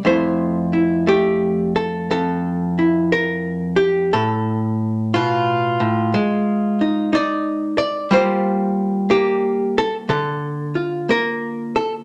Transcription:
0, 0, Header, 1, 2, 480
1, 0, Start_track
1, 0, Key_signature, -1, "major"
1, 0, Tempo, 1016949
1, 20, Time_signature, 4, 2, 24, 8
1, 2900, Tempo, 990099
1, 5760, End_track
2, 0, Start_track
2, 0, Title_t, "Hollow-body jazz guitar"
2, 0, Program_c, 0, 26
2, 22, Note_on_c, 0, 41, 58
2, 27, Note_on_c, 0, 57, 37
2, 29, Note_on_c, 0, 64, 44
2, 32, Note_on_c, 0, 72, 67
2, 340, Note_off_c, 0, 64, 0
2, 345, Note_on_c, 0, 64, 39
2, 500, Note_off_c, 0, 57, 0
2, 506, Note_on_c, 0, 57, 48
2, 512, Note_on_c, 0, 67, 73
2, 828, Note_off_c, 0, 67, 0
2, 829, Note_on_c, 0, 69, 72
2, 989, Note_off_c, 0, 41, 0
2, 991, Note_off_c, 0, 69, 0
2, 994, Note_on_c, 0, 41, 53
2, 997, Note_off_c, 0, 72, 0
2, 997, Note_on_c, 0, 69, 73
2, 1308, Note_off_c, 0, 64, 0
2, 1315, Note_on_c, 0, 64, 37
2, 1469, Note_off_c, 0, 57, 0
2, 1472, Note_off_c, 0, 69, 0
2, 1474, Note_on_c, 0, 70, 74
2, 1774, Note_off_c, 0, 70, 0
2, 1776, Note_on_c, 0, 67, 76
2, 1934, Note_off_c, 0, 64, 0
2, 1945, Note_off_c, 0, 67, 0
2, 1950, Note_off_c, 0, 41, 0
2, 1950, Note_on_c, 0, 69, 71
2, 1952, Note_on_c, 0, 45, 63
2, 2424, Note_off_c, 0, 69, 0
2, 2426, Note_on_c, 0, 65, 76
2, 2433, Note_on_c, 0, 47, 58
2, 2733, Note_off_c, 0, 45, 0
2, 2738, Note_on_c, 0, 45, 54
2, 2742, Note_off_c, 0, 47, 0
2, 2898, Note_on_c, 0, 56, 74
2, 2901, Note_off_c, 0, 45, 0
2, 3224, Note_on_c, 0, 63, 41
2, 3372, Note_off_c, 0, 63, 0
2, 3378, Note_on_c, 0, 63, 61
2, 3379, Note_off_c, 0, 65, 0
2, 3388, Note_on_c, 0, 74, 96
2, 3688, Note_off_c, 0, 74, 0
2, 3694, Note_on_c, 0, 74, 90
2, 3832, Note_off_c, 0, 56, 0
2, 3833, Note_off_c, 0, 63, 0
2, 3852, Note_on_c, 0, 55, 76
2, 3855, Note_off_c, 0, 74, 0
2, 3857, Note_on_c, 0, 58, 51
2, 3860, Note_on_c, 0, 65, 50
2, 3863, Note_on_c, 0, 67, 49
2, 3865, Note_on_c, 0, 72, 72
2, 4327, Note_off_c, 0, 58, 0
2, 4332, Note_on_c, 0, 58, 54
2, 4335, Note_off_c, 0, 67, 0
2, 4336, Note_on_c, 0, 67, 80
2, 4651, Note_off_c, 0, 67, 0
2, 4663, Note_on_c, 0, 69, 91
2, 4740, Note_off_c, 0, 69, 0
2, 4813, Note_on_c, 0, 50, 61
2, 4816, Note_on_c, 0, 69, 79
2, 4819, Note_off_c, 0, 72, 0
2, 5129, Note_off_c, 0, 65, 0
2, 5134, Note_on_c, 0, 65, 37
2, 5293, Note_off_c, 0, 58, 0
2, 5298, Note_off_c, 0, 69, 0
2, 5299, Note_on_c, 0, 58, 56
2, 5305, Note_on_c, 0, 70, 86
2, 5620, Note_off_c, 0, 70, 0
2, 5622, Note_on_c, 0, 69, 81
2, 5699, Note_off_c, 0, 69, 0
2, 5760, Note_off_c, 0, 50, 0
2, 5760, Note_off_c, 0, 55, 0
2, 5760, Note_off_c, 0, 58, 0
2, 5760, Note_off_c, 0, 65, 0
2, 5760, End_track
0, 0, End_of_file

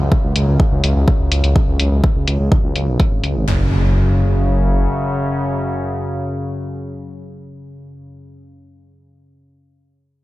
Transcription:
0, 0, Header, 1, 5, 480
1, 0, Start_track
1, 0, Tempo, 480000
1, 1556, Time_signature, 4, 2, 24, 8
1, 10237, End_track
2, 0, Start_track
2, 0, Title_t, "Synth drone"
2, 0, Program_c, 0, 95
2, 0, Note_on_c, 0, 42, 79
2, 0, Note_on_c, 0, 49, 81
2, 3465, Note_off_c, 0, 42, 0
2, 3465, Note_off_c, 0, 49, 0
2, 3477, Note_on_c, 0, 42, 70
2, 3477, Note_on_c, 0, 49, 75
2, 8068, Note_off_c, 0, 42, 0
2, 8068, Note_off_c, 0, 49, 0
2, 10237, End_track
3, 0, Start_track
3, 0, Title_t, "Detuned saw bass"
3, 0, Program_c, 1, 39
3, 240, Note_on_c, 1, 37, 84
3, 339, Note_off_c, 1, 37, 0
3, 357, Note_on_c, 1, 37, 98
3, 460, Note_off_c, 1, 37, 0
3, 479, Note_on_c, 1, 37, 87
3, 578, Note_off_c, 1, 37, 0
3, 718, Note_on_c, 1, 37, 84
3, 818, Note_off_c, 1, 37, 0
3, 836, Note_on_c, 1, 37, 98
3, 940, Note_off_c, 1, 37, 0
3, 959, Note_on_c, 1, 37, 92
3, 1058, Note_off_c, 1, 37, 0
3, 1199, Note_on_c, 1, 37, 81
3, 1298, Note_off_c, 1, 37, 0
3, 1317, Note_on_c, 1, 37, 90
3, 1420, Note_off_c, 1, 37, 0
3, 1439, Note_on_c, 1, 37, 89
3, 1538, Note_off_c, 1, 37, 0
3, 1679, Note_on_c, 1, 37, 87
3, 1778, Note_off_c, 1, 37, 0
3, 1797, Note_on_c, 1, 37, 86
3, 1900, Note_off_c, 1, 37, 0
3, 1918, Note_on_c, 1, 37, 80
3, 2018, Note_off_c, 1, 37, 0
3, 2159, Note_on_c, 1, 37, 77
3, 2258, Note_off_c, 1, 37, 0
3, 2277, Note_on_c, 1, 37, 99
3, 2380, Note_off_c, 1, 37, 0
3, 2399, Note_on_c, 1, 37, 92
3, 2498, Note_off_c, 1, 37, 0
3, 2639, Note_on_c, 1, 37, 84
3, 2738, Note_off_c, 1, 37, 0
3, 2757, Note_on_c, 1, 37, 96
3, 2878, Note_on_c, 1, 35, 92
3, 2893, Note_off_c, 1, 37, 0
3, 2978, Note_off_c, 1, 35, 0
3, 3118, Note_on_c, 1, 32, 83
3, 3218, Note_off_c, 1, 32, 0
3, 3236, Note_on_c, 1, 37, 95
3, 3357, Note_on_c, 1, 32, 90
3, 3372, Note_off_c, 1, 37, 0
3, 3458, Note_off_c, 1, 32, 0
3, 3475, Note_on_c, 1, 30, 89
3, 4876, Note_off_c, 1, 30, 0
3, 10237, End_track
4, 0, Start_track
4, 0, Title_t, "Impact"
4, 0, Program_c, 2, 103
4, 3476, Note_on_c, 2, 60, 60
4, 8107, Note_off_c, 2, 60, 0
4, 10237, End_track
5, 0, Start_track
5, 0, Title_t, "Drums"
5, 117, Note_on_c, 9, 36, 106
5, 217, Note_off_c, 9, 36, 0
5, 357, Note_on_c, 9, 42, 95
5, 457, Note_off_c, 9, 42, 0
5, 597, Note_on_c, 9, 36, 109
5, 697, Note_off_c, 9, 36, 0
5, 837, Note_on_c, 9, 42, 90
5, 937, Note_off_c, 9, 42, 0
5, 1077, Note_on_c, 9, 36, 102
5, 1177, Note_off_c, 9, 36, 0
5, 1316, Note_on_c, 9, 42, 89
5, 1416, Note_off_c, 9, 42, 0
5, 1438, Note_on_c, 9, 42, 48
5, 1538, Note_off_c, 9, 42, 0
5, 1557, Note_on_c, 9, 36, 107
5, 1657, Note_off_c, 9, 36, 0
5, 1795, Note_on_c, 9, 42, 96
5, 1895, Note_off_c, 9, 42, 0
5, 2037, Note_on_c, 9, 36, 104
5, 2137, Note_off_c, 9, 36, 0
5, 2276, Note_on_c, 9, 42, 101
5, 2376, Note_off_c, 9, 42, 0
5, 2517, Note_on_c, 9, 36, 109
5, 2617, Note_off_c, 9, 36, 0
5, 2756, Note_on_c, 9, 42, 91
5, 2856, Note_off_c, 9, 42, 0
5, 2996, Note_on_c, 9, 42, 49
5, 2997, Note_on_c, 9, 36, 100
5, 3096, Note_off_c, 9, 42, 0
5, 3097, Note_off_c, 9, 36, 0
5, 3236, Note_on_c, 9, 42, 95
5, 3336, Note_off_c, 9, 42, 0
5, 10237, End_track
0, 0, End_of_file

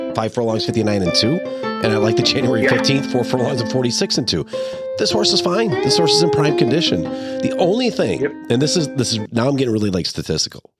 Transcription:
0, 0, Header, 1, 2, 480
1, 0, Start_track
1, 0, Tempo, 579710
1, 73, Time_signature, 4, 2, 24, 8
1, 7664, End_track
2, 0, Start_track
2, 0, Title_t, "Steel-string acoustic guitar"
2, 0, Program_c, 0, 25
2, 81, Note_on_c, 0, 41, 59
2, 406, Note_on_c, 0, 65, 42
2, 523, Note_off_c, 0, 41, 0
2, 561, Note_on_c, 0, 41, 68
2, 873, Note_off_c, 0, 65, 0
2, 876, Note_on_c, 0, 74, 79
2, 883, Note_on_c, 0, 60, 46
2, 1003, Note_off_c, 0, 41, 0
2, 1038, Note_on_c, 0, 41, 64
2, 1043, Note_off_c, 0, 60, 0
2, 1046, Note_on_c, 0, 60, 40
2, 1193, Note_off_c, 0, 74, 0
2, 1202, Note_on_c, 0, 72, 72
2, 1346, Note_off_c, 0, 60, 0
2, 1350, Note_on_c, 0, 69, 79
2, 1356, Note_on_c, 0, 57, 45
2, 1357, Note_off_c, 0, 72, 0
2, 1482, Note_off_c, 0, 41, 0
2, 1510, Note_off_c, 0, 69, 0
2, 1516, Note_on_c, 0, 41, 66
2, 1521, Note_on_c, 0, 67, 82
2, 1671, Note_on_c, 0, 65, 82
2, 1676, Note_off_c, 0, 67, 0
2, 1831, Note_off_c, 0, 65, 0
2, 1838, Note_on_c, 0, 62, 75
2, 1960, Note_off_c, 0, 41, 0
2, 1993, Note_on_c, 0, 41, 68
2, 1994, Note_off_c, 0, 62, 0
2, 2005, Note_on_c, 0, 60, 80
2, 2158, Note_off_c, 0, 60, 0
2, 2183, Note_on_c, 0, 60, 94
2, 2311, Note_off_c, 0, 57, 0
2, 2314, Note_on_c, 0, 57, 47
2, 2439, Note_off_c, 0, 41, 0
2, 2468, Note_on_c, 0, 41, 74
2, 2789, Note_off_c, 0, 57, 0
2, 2793, Note_on_c, 0, 57, 46
2, 2916, Note_off_c, 0, 41, 0
2, 2951, Note_on_c, 0, 41, 62
2, 2956, Note_off_c, 0, 57, 0
2, 2959, Note_on_c, 0, 57, 43
2, 3127, Note_off_c, 0, 60, 0
2, 3398, Note_off_c, 0, 41, 0
2, 3433, Note_on_c, 0, 41, 64
2, 3751, Note_on_c, 0, 72, 51
2, 3879, Note_off_c, 0, 41, 0
2, 3916, Note_on_c, 0, 41, 67
2, 4223, Note_off_c, 0, 72, 0
2, 4226, Note_on_c, 0, 65, 46
2, 4361, Note_off_c, 0, 41, 0
2, 4383, Note_on_c, 0, 41, 72
2, 4711, Note_on_c, 0, 63, 48
2, 4731, Note_off_c, 0, 65, 0
2, 4734, Note_on_c, 0, 68, 104
2, 4736, Note_off_c, 0, 57, 0
2, 4835, Note_off_c, 0, 41, 0
2, 4878, Note_on_c, 0, 41, 63
2, 4880, Note_off_c, 0, 63, 0
2, 4883, Note_on_c, 0, 63, 42
2, 5322, Note_off_c, 0, 41, 0
2, 5357, Note_on_c, 0, 41, 74
2, 5364, Note_off_c, 0, 68, 0
2, 5367, Note_on_c, 0, 65, 85
2, 5518, Note_off_c, 0, 63, 0
2, 5520, Note_off_c, 0, 65, 0
2, 5527, Note_on_c, 0, 63, 84
2, 5680, Note_off_c, 0, 63, 0
2, 5683, Note_on_c, 0, 60, 47
2, 5802, Note_off_c, 0, 41, 0
2, 5837, Note_off_c, 0, 60, 0
2, 5837, Note_on_c, 0, 60, 88
2, 5842, Note_on_c, 0, 41, 67
2, 6285, Note_off_c, 0, 41, 0
2, 6316, Note_off_c, 0, 60, 0
2, 6320, Note_on_c, 0, 41, 70
2, 6643, Note_on_c, 0, 63, 46
2, 6765, Note_off_c, 0, 41, 0
2, 6804, Note_on_c, 0, 41, 64
2, 7125, Note_on_c, 0, 60, 46
2, 7247, Note_off_c, 0, 41, 0
2, 7279, Note_on_c, 0, 41, 65
2, 7604, Note_on_c, 0, 69, 49
2, 7664, Note_off_c, 0, 41, 0
2, 7664, Note_off_c, 0, 60, 0
2, 7664, Note_off_c, 0, 63, 0
2, 7664, Note_off_c, 0, 69, 0
2, 7664, End_track
0, 0, End_of_file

